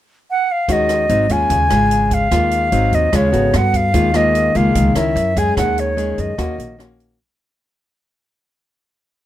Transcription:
0.31 0.53 F#5 loud
0.52 0.74 F5 medium
0.68 1.06 D#2 medium
0.68 1.08 D#3 medium
0.68 1.08 G#3 soft
0.68 1.08 C#4 medium
0.68 1.08 F#4 medium
0.68 1.33 D#5 medium
0.68 kick soft
0.68 closed hi-hat medium
0.89 cross-stick soft
0.89 closed hi-hat soft
1.09 1.28 G#1 medium
1.09 1.26 F#3 medium
1.09 1.27 C4 medium
1.09 1.27 D#4 medium
1.09 closed hi-hat soft
1.29 1.49 D#2 medium
1.29 1.68 G#3 medium
1.29 1.68 C#4 medium
1.29 1.68 F4 medium
1.29 2.15 G#5 loud
1.29 closed hi-hat soft
1.50 1.69 D#2 medium
1.50 2.29 C#3 medium
1.50 kick medium
1.50 closed hi-hat medium
1.70 2.28 G#1 medium
1.70 2.28 G#3 medium
1.70 2.28 C#4 soft
1.70 2.29 F4 soft
1.70 cross-stick medium
1.70 closed hi-hat soft
1.91 closed hi-hat soft
2.11 2.96 F5 medium
2.11 kick medium
2.11 closed hi-hat soft
2.31 2.69 D#2 medium
2.31 2.70 D#3 soft
2.31 2.69 G#3 medium
2.31 2.69 A#3 medium
2.31 2.69 F4 medium
2.31 kick medium
2.31 cross-stick medium
2.31 closed hi-hat medium
2.51 closed hi-hat soft
2.72 2.91 G#1 medium
2.72 3.11 F#3 medium
2.72 3.12 C4 medium
2.72 3.12 D#4 medium
2.72 closed hi-hat soft
2.93 3.12 D#2 medium
2.93 3.17 D#5 medium
2.93 closed hi-hat soft
3.12 3.32 D#2 medium
3.12 3.52 C#3 medium
3.12 3.30 G#3 medium
3.12 3.30 C#4 soft
3.12 3.30 F4 medium
3.12 3.58 C#5 medium
3.12 kick medium
3.12 cross-stick medium
3.12 closed hi-hat medium
3.32 3.52 G#1 medium
3.32 3.91 B3 medium
3.32 3.91 F#4 soft
3.32 3.91 A4 soft
3.32 closed hi-hat soft
3.54 3.92 G2 loud
3.54 3.78 F#5 medium
3.54 cross-stick medium
3.54 closed hi-hat soft
3.74 4.18 F5 loud
3.74 kick medium
3.74 closed hi-hat soft
3.94 4.52 D#2 medium
3.94 4.74 D#3 medium
3.94 4.12 G#3 medium
3.94 4.12 A#3 soft
3.94 4.12 F4 medium
3.94 kick medium
3.94 closed hi-hat medium
4.14 4.52 G#3 soft
4.14 4.52 A#3 medium
4.14 4.52 F4 medium
4.14 4.58 D#5 medium
4.14 cross-stick medium
4.14 closed hi-hat soft
4.35 closed hi-hat soft
4.55 4.74 C#2 medium
4.55 4.93 G#3 medium
4.55 4.93 A#3 medium
4.55 4.93 F4 medium
4.55 4.99 F5 medium
4.55 closed hi-hat soft
4.75 4.95 C#2 medium
4.75 5.15 D#3 medium
4.75 kick medium
4.75 closed hi-hat medium
4.95 5.15 C#2 medium
4.95 5.33 C#4 medium
4.95 5.34 E4 soft
4.95 5.34 A#4 soft
4.95 5.40 E5 medium
4.95 cross-stick medium
4.95 closed hi-hat soft
5.16 5.54 F#2 loud
5.16 closed hi-hat soft
5.37 5.95 G#3 medium
5.37 5.95 C#4 medium
5.37 5.95 G#4 medium
5.37 5.57 G#5 medium
5.37 kick medium
5.37 closed hi-hat soft
5.57 6.14 D#2 loud
5.57 6.37 D#3 medium
5.57 5.81 F#5 medium
5.57 kick medium
5.57 cross-stick medium
5.57 closed hi-hat medium
5.78 6.21 C#5 medium
5.78 closed hi-hat soft
5.97 6.35 G#3 medium
5.97 6.35 C#4 medium
5.97 6.36 G#4 medium
5.97 closed hi-hat soft
6.18 6.37 F#2 medium
6.18 6.80 D#5 medium
6.18 kick soft
6.18 closed hi-hat soft
6.38 6.58 D#2 medium
6.38 7.18 D#3 medium
6.38 6.76 A#3 medium
6.38 6.76 C#4 soft
6.38 6.76 F#4 medium
6.38 kick medium
6.38 cross-stick medium
6.38 closed hi-hat medium
6.59 7.16 A#1 medium
6.59 closed hi-hat soft
6.79 7.18 A#3 medium
6.79 7.19 C#4 soft
6.79 7.19 F#4 medium
6.79 cross-stick medium
6.79 closed hi-hat soft
7.00 closed hi-hat soft

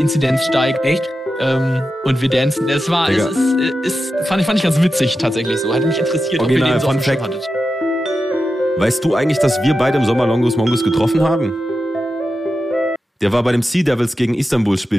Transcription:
0.00 0.12 E4 medium
0.00 0.10 C5 medium
0.23 0.76 E5 medium
0.49 0.63 E4 medium
0.74 1.02 C5 medium
0.74 1.29 C5 medium
1.26 1.40 G4 medium
1.26 1.81 B4 medium
1.53 1.80 E5 medium
1.79 2.18 A4 medium
2.04 2.18 G4 medium
2.30 2.44 C5 medium
2.56 2.71 E4 medium
2.56 2.83 A4 medium
2.81 3.37 G4 medium
3.10 3.24 E4 medium
3.35 3.63 C4 medium
3.35 3.89 B4 medium
3.87 4.01 G4 medium
3.87 4.39 C5 medium
4.13 4.41 D5 medium
4.40 5.15 D5 medium
4.66 4.80 G4 medium
4.93 5.07 C5 medium
5.19 5.33 E4 medium
5.45 8.14 G4 medium
5.45 5.60 B4 medium
5.58 5.86 C5 medium
5.72 5.86 E4 medium
5.84 6.00 E5 medium
5.98 6.26 C5 medium
5.98 6.51 D5 medium
6.50 6.64 G4 medium
6.50 6.62 C5 medium
6.63 6.90 C5 medium
6.76 7.04 E5 medium
6.89 7.03 E5 medium
7.01 7.17 C5 medium
7.16 7.41 D5 medium
7.28 7.42 G4 medium
7.42 7.53 E5 medium
7.54 7.68 C5 medium
7.54 8.08 E5 medium
7.81 7.95 E4 medium
8.06 10.73 F#4 medium
8.06 8.33 D5 medium
8.31 8.47 E4 medium
8.31 9.12 C5 medium
8.59 8.87 C5 medium
9.10 9.24 G4 medium
9.10 9.25 D5 medium
9.24 9.49 E5 medium
9.37 9.65 D5 medium
9.50 9.65 F#5 medium
9.63 10.40 G5 medium
9.89 10.02 G4 medium
10.15 10.29 C5 medium
10.41 10.54 E4 medium
10.67 12.96 E4 medium
10.92 11.06 E4 medium
11.17 11.45 C5 medium
11.44 12.22 C5 medium
11.69 11.83 G4 medium
11.95 12.22 E5 medium
12.20 12.74 D5 medium
12.46 12.59 G4 medium
12.71 12.85 C5 medium
12.71 12.96 E5 medium

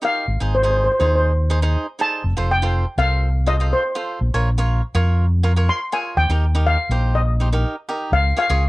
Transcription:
0.02 0.25 D#4 medium
0.02 0.25 G4 medium
0.02 0.26 A#4 medium
0.02 0.55 F5 loud
0.28 0.38 G#1 medium
0.40 0.86 G#1 medium
0.40 0.55 D#4 medium
0.40 0.55 G#4 medium
0.40 0.56 C5 medium
0.55 0.61 C5 medium
0.63 0.87 D#4 medium
0.63 0.87 G#4 medium
0.63 0.69 C5 medium
0.63 0.87 C5 medium
0.70 0.76 C5 medium
0.77 0.83 C5 soft
0.84 0.90 C5 medium
0.92 0.98 C5 soft
1.00 1.75 D#2 medium
1.00 1.31 D#4 medium
1.00 1.31 G#4 medium
1.00 1.05 C5 medium
1.00 1.31 C5 medium
1.07 1.13 C5 soft
1.15 1.21 C5 medium
1.50 1.58 D#4 medium
1.50 1.58 G#4 medium
1.50 1.59 C5 medium
1.62 1.85 D#4 medium
1.62 1.85 G#4 medium
1.62 1.85 C5 medium
1.99 2.22 D#4 medium
1.99 2.22 G#4 medium
1.99 2.22 C5 medium
1.99 2.47 A5 loud
2.24 2.34 F1 medium
2.37 2.83 F1 medium
2.37 2.51 F4 medium
2.37 2.52 A4 medium
2.37 2.52 C5 medium
2.51 2.96 G5 loud
2.62 2.84 F4 medium
2.62 2.84 A4 medium
2.62 2.85 C5 medium
2.98 3.72 C2 loud
2.98 3.28 F4 medium
2.98 3.28 A4 medium
2.98 3.28 C5 medium
2.98 3.49 F5 medium
3.46 3.55 F4 medium
3.46 3.55 A4 medium
3.46 3.55 C5 medium
3.46 3.73 D#5 medium
3.60 3.82 F4 medium
3.60 3.82 A4 medium
3.60 3.83 C5 medium
3.73 4.91 C5 medium
3.95 4.18 F4 medium
3.95 4.18 A4 medium
3.95 4.19 C5 medium
4.21 4.31 A#1 medium
4.34 4.79 A#1 medium
4.34 4.48 F4 medium
4.34 4.48 A#4 medium
4.34 4.48 C#5 loud
4.58 4.80 F4 medium
4.58 4.80 A#4 medium
4.58 4.81 C#5 loud
4.95 5.68 F2 medium
4.95 5.24 F4 medium
4.95 5.25 A#4 medium
4.95 5.25 C#5 medium
5.43 5.51 F4 medium
5.43 5.52 A#4 medium
5.43 5.52 C#5 medium
5.56 5.79 F4 medium
5.56 5.79 A#4 medium
5.56 5.79 C#5 medium
5.69 5.94 C6 loud
5.92 6.15 F4 medium
5.92 6.15 A#4 medium
5.92 6.15 C#5 medium
5.92 6.04 G#5 medium
6.17 6.27 D#2 medium
6.17 6.68 G5 loud
6.29 6.75 D#2 medium
6.29 6.44 D#4 medium
6.29 6.44 G4 medium
6.29 6.45 A#4 medium
6.55 6.77 D#4 medium
6.55 6.77 G4 medium
6.55 6.77 A#4 medium
6.67 7.17 F5 medium
6.89 7.63 A#1 medium
6.89 7.20 D#4 medium
6.89 7.20 G4 medium
6.89 7.21 C5 medium
7.15 7.61 D#5 medium
7.40 7.48 D#4 medium
7.40 7.48 G4 soft
7.40 7.48 C5 medium
7.52 7.74 D#4 medium
7.52 7.75 G4 medium
7.52 7.75 A#4 medium
7.89 8.11 D#4 medium
7.89 8.11 G4 medium
7.89 8.11 A#4 medium
8.12 8.31 C#2 loud
8.12 8.37 F5 loud
8.36 8.45 F4 medium
8.36 8.45 G#4 medium
8.36 8.45 C#5 medium
8.36 8.68 F5 loud
8.49 8.68 C#2 medium
8.49 8.64 F4 medium
8.49 8.64 G#4 medium
8.49 8.64 C#5 medium

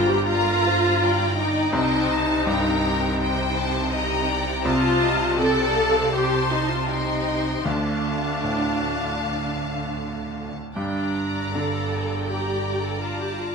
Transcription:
0.00 1.69 G1 medium
0.00 1.70 G2 medium
0.00 1.74 D3 soft
0.00 0.27 C5 medium
0.00 0.22 G5 medium
0.00 0.25 A#5 medium
0.09 0.27 G4 medium
0.26 1.34 F4 medium
0.26 0.62 A#4 medium
0.26 1.70 A#5 medium
0.26 1.00 A#5 medium
0.65 1.01 C5 medium
1.02 1.38 D5 medium
1.02 1.74 G5 medium
1.37 4.29 D#4 medium
1.37 1.74 D5 medium
1.73 4.61 C2 medium
1.73 7.61 C2 medium
1.73 7.61 C3 medium
1.73 2.48 C5 medium
1.73 2.10 G5 medium
1.73 2.45 A5 medium
2.12 2.47 A5 medium
2.47 4.65 G2 soft
2.47 2.83 A#4 medium
2.47 3.18 G5 medium
2.47 3.19 A#5 medium
2.84 3.19 A#4 medium
3.19 3.92 C5 medium
3.19 3.55 G5 medium
3.19 3.91 G5 medium
3.56 3.93 A5 medium
3.92 4.29 D#5 medium
3.92 4.64 G5 medium
3.92 4.64 A#5 medium
4.29 4.65 D5 medium
4.64 7.61 C2 medium
4.64 5.34 F4 medium
4.64 5.01 C5 medium
4.64 5.38 A5 medium
4.64 5.39 A5 medium
5.02 5.38 D#5 medium
5.38 7.65 C3 soft
5.38 6.12 A4 medium
5.38 6.12 D5 medium
5.38 5.75 G5 medium
5.38 6.12 A5 medium
5.75 6.12 F5 medium
6.12 6.49 G4 medium
6.12 6.87 C5 medium
6.12 6.88 A5 medium
6.12 6.88 C6 medium
6.50 6.69 D#4 medium
6.70 6.88 F4 medium
6.88 7.65 D#4 medium
6.88 7.64 C5 soft
6.88 7.65 G5 medium
6.88 7.65 C6 soft
7.65 10.71 D2 soft
7.65 10.51 D2 medium
7.65 10.51 D3 soft
7.65 10.37 D4 medium
7.65 10.55 F5 medium
7.65 10.56 A5 soft
8.44 10.76 A2 soft
10.75 13.54 G1 soft
10.75 13.54 G2 soft
10.75 11.51 D4 medium
10.75 12.25 D5 soft
10.75 11.13 G5 soft
10.75 12.25 A#5 soft
11.15 11.55 A#5 soft
11.55 13.54 D3 soft
11.55 12.29 A4 medium
11.55 11.93 F5 soft
11.92 13.01 G5 soft
12.29 12.83 G4 medium
12.29 13.54 D5 soft
12.29 12.99 A#5 soft
12.83 13.02 A4 medium
13.00 13.19 F4 medium
13.00 13.54 A5 soft
13.00 13.54 A#5 soft
13.20 13.38 G4 soft
13.38 13.54 F4 medium

